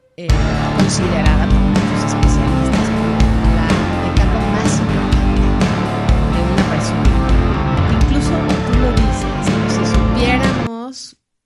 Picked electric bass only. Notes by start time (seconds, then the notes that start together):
0.29 D1
0.78 D1
1.02 G1
1.74 D1
2.46 C2
2.71 D1
3.68 F1
4.17 D1
4.64 D1
4.88 G1
5.60 D1
6.31 C2
6.55 D1
7.05 C2
7.29 F1
7.51 C2
7.75 D1
8.01 D1
8.48 D1
8.73 G1
9.46 D1
10.19 C2
10.42 D1